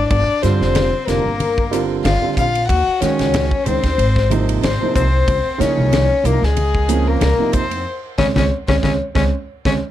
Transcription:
0.09 upright bass G1, tenor saxophone D4, violin D5, kick, ride
0.29 muted upright bass stroke
0.42 upright bass G2, grand piano D3 G3 C4 F4, tenor saxophone C4, violin C5, snare, hi-hat pedal, ride
0.61 upright bass F1, snare
0.75 snare, ride, muted conga, high conga
1.07 upright bass F1, grand piano D3 G3 C4 F4, tenor saxophone A#3, violin A#4, snare, hi-hat pedal, ride
1.24 upright bass G1, grand piano C4 G4
1.40 ride, muted conga, high conga
1.58 kick
1.71 grand piano D3 G3 C4 F4, hi-hat pedal, ride, muted conga
2.05 upright bass G1, tenor saxophone F4, violin F5, snare, ride, high conga
2.21 grand piano D3 G3 C4 F4, muted upright bass stroke
2.37 upright bass A#1, tenor saxophone F4, violin F5, kick, hi-hat pedal, ride
2.54 grand piano C4 D4, ride
2.68 upright bass D#2, tenor saxophone F#4, violin F#5, kick, ride, muted conga
2.88 muted upright bass stroke
3.00 grand piano D#3 G#3 C#4 F#4, upright bass D#3, tenor saxophone C#4, violin C#5, snare, hi-hat pedal, ride
3.19 upright bass C#2, snare, ride
3.34 snare, ride, muted conga, high conga, low conga
3.51 kick
3.66 upright bass C#2, grand piano D#3 G#3 C#4 D#4, tenor saxophone C4, violin C5, hi-hat pedal, ride, low conga
3.82 upright bass D#2, grand piano C#4 F#4, kick, snare, ride
3.98 upright bass G#1, ride, muted conga
4.16 kick, snare
4.30 grand piano C3 F3 A#3 D#4, hi-hat pedal, ride, muted conga, high conga
4.49 ride
4.63 upright bass G#1, tenor saxophone C4, violin C5, snare, ride, high conga
4.80 grand piano C3 F3 A#3 D#4, muted upright bass stroke
4.95 upright bass C2, tenor saxophone C4, violin C5, kick, hi-hat pedal, ride
5.12 grand piano A#3 D#4
5.27 upright bass C#2, kick, ride, muted conga
5.46 muted upright bass stroke
5.58 grand piano C#3 F3 A#3 D#4, upright bass C#3, tenor saxophone C#4, violin C#5, snare, hi-hat pedal, ride
5.77 upright bass C2
5.92 snare, ride, muted conga, high conga
6.23 upright bass C2, grand piano C3 F3 A#3 D#4, tenor saxophone A#3, violin A#4, hi-hat pedal, ride
6.41 upright bass C#2, tenor saxophone G#3, grand piano A#3 C#4, violin G#4, snare
6.57 ride, muted conga, high conga
6.75 kick
6.88 grand piano F3 A#3 C4 C#4, hi-hat pedal, ride, muted conga
7.07 tenor saxophone A#3, violin A#4
7.21 upright bass C#2, snare, ride, high conga
7.38 grand piano C3 F3 A#3 D#4, muted upright bass stroke
7.53 upright bass F2, tenor saxophone C4, violin C5, kick, hi-hat pedal, ride
7.70 grand piano A#3 D#4, ride
8.18 upright bass C#2, grand piano G#3 C4 C#4, tenor saxophone C#4, violin C#5, kick, snare, high conga
8.35 upright bass C#2, grand piano G#3 C4 C#4, tenor saxophone C#4, violin C#5, kick, snare, high conga
8.68 upright bass C#2, grand piano G#3 C4 C#4, tenor saxophone C#4, violin C#5, kick, snare, high conga
8.82 upright bass C#2, grand piano G#3 C4 C#4, tenor saxophone C#4, violin C#5, kick, snare, high conga
9.15 upright bass C#2, grand piano G#3 C4 C#4, tenor saxophone C#4, violin C#5, kick, snare, high conga
9.65 upright bass C#2, grand piano G#3 C4 C#4, tenor saxophone C#4, violin C#5, kick, snare, high conga

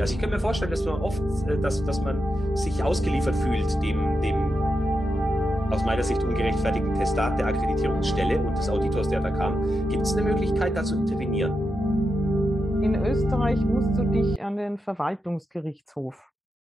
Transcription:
Already playing: synth drone G1 D2, analog synth pad G2 D3 A3 G4, impact
10.56 synth drone G1 D2, synth texture F5, impact

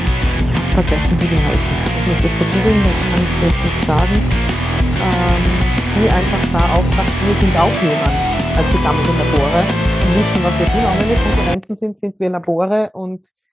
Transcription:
0.06 picked electric bass B1, distorted electric guitar B2 F#3 B3, kick, open hi-hat
0.22 picked electric bass E1, distorted electric guitar E2 B2 E3, kick, open hi-hat
0.38 picked electric bass E1, distorted electric guitar E2 B2, kick, open hi-hat
0.55 picked electric bass F1, distorted electric guitar F2 C3 F3, snare, open hi-hat
0.71 picked electric bass E1, distorted electric guitar E2 B2, kick, open hi-hat
0.88 picked electric bass D2, distorted electric guitar D3 A3 D4, kick, open hi-hat
1.04 picked electric bass E1, distorted electric guitar E2 B2, kick, open hi-hat
1.20 picked electric bass E1, distorted electric guitar E2 B2 E3, snare, open hi-hat
1.37 picked electric bass B1, distorted electric guitar B2 F#3 B3, kick, open hi-hat
1.54 picked electric bass E1, distorted electric guitar E2 B2 E3, kick, open hi-hat
1.70 open hi-hat
1.86 picked electric bass A#1, distorted electric guitar A#2 F3 A#3, snare, open hi-hat
2.03 open hi-hat
2.19 picked electric bass A1, distorted electric guitar A2 E3 A3, kick, open hi-hat
2.35 open hi-hat
2.52 picked electric bass B1, distorted electric guitar B2 F#3 B3, snare
2.68 picked electric bass C2, distorted electric guitar C3 G3 C4, floor tom
2.84 picked electric bass E1, distorted electric guitar E2 B2 E3, kick, crash
3.01 picked electric bass B1, distorted electric guitar B2 F#3 B3, crash
3.17 picked electric bass E1, distorted electric guitar E2 B2 E3, snare, crash
3.34 crash
3.50 picked electric bass C2, distorted electric guitar C3 G3 C4, kick, crash
3.65 picked electric bass E1, distorted electric guitar E2 B2 E3, crash
3.82 picked electric bass E1, distorted electric guitar E2 B2, snare, crash
3.99 picked electric bass B1, distorted electric guitar B2 F#3 B3, kick, crash
4.15 picked electric bass E1, distorted electric guitar E2 B2, kick, crash
4.31 picked electric bass A#1, distorted electric guitar A#2 F3 A#3, kick, crash
4.47 picked electric bass E1, distorted electric guitar E2 B2 E3, snare, crash
4.64 crash
4.79 picked electric bass E1, distorted electric guitar E2 B2, kick, crash
4.96 picked electric bass B1, distorted electric guitar B2 F#3 B3, crash
5.12 snare, crash
5.28 picked electric bass E1, distorted electric guitar E2 B2 E3, kick, crash
5.45 picked electric bass E1, distorted electric guitar E2 B2 E3, analog synth pad E3 B3 G4 B4, kick, crash
5.61 picked electric bass B1, distorted electric guitar B2 F#3 B3, kick, crash
5.77 picked electric bass E1, distorted electric guitar E2 B2 E3, snare, crash
5.95 crash
6.10 picked electric bass C2, distorted electric guitar C3 G3 C4, kick, crash
6.25 picked electric bass E1, distorted electric guitar E2 B2 E3, crash
6.43 picked electric bass E1, distorted electric guitar E2 B2, snare, crash
6.59 picked electric bass B1, distorted electric guitar B2 F#3 B3, kick, crash
6.75 picked electric bass E1, distorted electric guitar E2 B2, kick, crash
6.92 picked electric bass A#1, distorted electric guitar A#2 F3 A#3, kick, crash
7.07 picked electric bass E1, distorted electric guitar E2 B2 E3, snare, crash
7.24 snare, crash
7.40 picked electric bass G1, distorted electric guitar G2 D3 G3, kick, crash
7.57 lead electric guitar D5, crash
7.66 snare
7.73 distorted electric guitar E2 B2 E3
7.77 lead electric guitar E5
7.89 distorted electric guitar F2 C3 F3
8.04 picked electric bass E1, distorted electric guitar E2 B2 E3, analog synth pad E3 B3 G4 B4, kick, crash
8.09 lead electric guitar F#5
8.22 picked electric bass E1, crash
8.34 lead electric guitar E5
8.39 picked electric bass E1, snare, crash
8.55 picked electric bass E1, lead electric guitar C5, kick, crash
8.71 picked electric bass E1, lead electric guitar B4, kick, crash
8.87 picked electric bass E1, crash
9.02 picked electric bass B1, lead electric guitar B4, snare, crash
9.21 crash
9.34 picked electric bass A1, distorted electric guitar A2 E3 A3, analog synth pad C4 A4 C5, lead electric guitar D5, kick, crash
9.51 picked electric bass A1, crash
9.68 picked electric bass A1, lead electric guitar C5, snare, crash
9.85 picked electric bass A1, kick, snare, crash
10.01 picked electric bass A1, kick, crash
10.17 picked electric bass A1, lead electric guitar D5, crash
10.34 picked electric bass D2, lead electric guitar E5, snare, crash
10.51 crash
10.66 picked electric bass E1, distorted electric guitar E2 B2 E3, analog synth pad B3 G4 B4, lead electric guitar F#5, kick, crash
10.83 picked electric bass E1, crash
10.94 lead electric guitar E5
11.00 picked electric bass E1, snare, crash
11.16 picked electric bass E1, lead electric guitar C5, kick, crash
11.33 picked electric bass E1, lead electric guitar B4, kick, crash
11.48 picked electric bass E1, crash

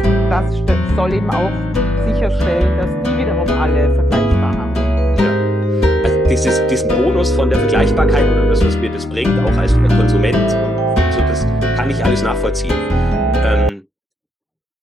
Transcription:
Already playing: hollow-body jazz guitar G4
0.03 upright bass A1, nylon-string guitar A2 G3 C4 E4
0.68 upright bass E2, nylon-string guitar F#3 C4
0.89 upright bass D2, nylon-string guitar D3
1.11 upright bass A1
1.31 nylon-string guitar F#3 C4 D#4
1.74 upright bass G1, nylon-string guitar G2 E3 B3 D4, vibraphone B4
1.97 vibraphone D5
2.39 upright bass D2, nylon-string guitar E3 B3 D4
2.61 upright bass D2, nylon-string guitar D3
2.82 upright bass D2
3.05 nylon-string guitar E3 B3 D4
3.46 upright bass C#2, nylon-string guitar C#3 B3 E4 G#4, vibraphone G#4
3.68 vibraphone B4
4.11 upright bass G#1, nylon-string guitar A#3 E4 G#4
4.31 upright bass F#2, nylon-string guitar F#3
4.53 upright bass C#2
4.75 nylon-string guitar A#3 E4 G#4, vibraphone C#5
4.97 vibraphone B4
5.17 upright bass G#2, nylon-string guitar G#3 C4 G4 A#4, vibraphone C5
5.40 vibraphone D#4
5.63 vibraphone G4
5.82 upright bass D#2, nylon-string guitar C4 G4 A#4, vibraphone A#4
6.04 upright bass D#2, nylon-string guitar D#3, vibraphone C5
6.25 upright bass D#2, vibraphone D#5
6.46 nylon-string guitar C4 G4 A#4
6.68 vibraphone C5
6.89 upright bass C#2, nylon-string guitar C#3 B3 D#4 F4, vibraphone B4
7.12 vibraphone G#4
7.35 vibraphone G4
7.54 upright bass G#1, nylon-string guitar B3 D#4 F4, vibraphone A#4
7.75 upright bass G#1, nylon-string guitar G#3, vibraphone B4
7.97 upright bass G#1, vibraphone G#4
8.18 nylon-string guitar B3 D#4 F4
8.60 upright bass D#2, nylon-string guitar D#3 G3 D4 F4
9.25 upright bass A#1, nylon-string guitar G3 D4 F4
9.47 upright bass A#1, nylon-string guitar A#2
9.68 upright bass A#1, vibraphone D#4
9.89 nylon-string guitar G3 D4 F4, vibraphone F4
10.12 vibraphone G#4
10.32 upright bass A1, nylon-string guitar A2 G3 C4 E4, vibraphone A4
10.50 vibraphone C5
10.64 vibraphone E5
10.78 vibraphone G5
10.96 upright bass E2, nylon-string guitar A3 C4 F#4, vibraphone E5
11.18 upright bass D2, nylon-string guitar D3
11.40 upright bass A1
11.61 nylon-string guitar A3 C4 F#4
12.04 upright bass G1, nylon-string guitar G3 D4 E4 B4
12.69 upright bass D2, nylon-string guitar C4 D4 G#4
12.90 upright bass E1, nylon-string guitar E3, vibraphone G5
13.11 upright bass C2, vibraphone E5
13.33 nylon-string guitar C4 D4 G#4, vibraphone C5
13.55 vibraphone G#4

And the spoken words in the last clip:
das soll eben auch sicherstellen, dass die wiederum alle vergleichbar handeln. Ja also dieses, diesen Bonus von der Vergleichbarkeit oder das, was mir das bringt, auch als Konsument und, und so, das kann ich alles nachvollziehen. Mhm. Ähm,